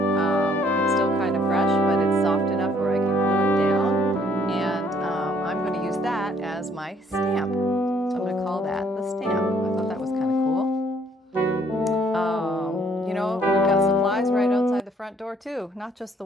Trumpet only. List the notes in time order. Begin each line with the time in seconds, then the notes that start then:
Already playing: D5
0.63 C5
1.34 G4
3.08 G4
3.78 D4
4.14 E4
4.87 F#4
7.12 D5
9.24 D5
11.35 B4
13.41 B4